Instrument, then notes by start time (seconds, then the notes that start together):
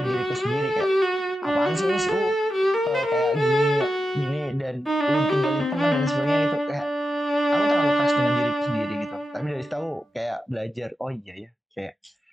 viola
0.04 G4
0.14 F#4
0.36 A4
0.80 G4
1.01 F#4
1.44 D4
1.66 F#4
1.78 G4
1.89 F#4
2.09 A4
2.52 G4
2.73 A#4
2.94 C5
3.05 A#4
3.37 A4
3.80 F#4
4.86 D#4
5.01 D4
5.14 D#4
5.30 G4
5.43 D#4
5.60 C4
5.75 D4
5.92 C4
6.07 D4
6.25 D4
6.78 D4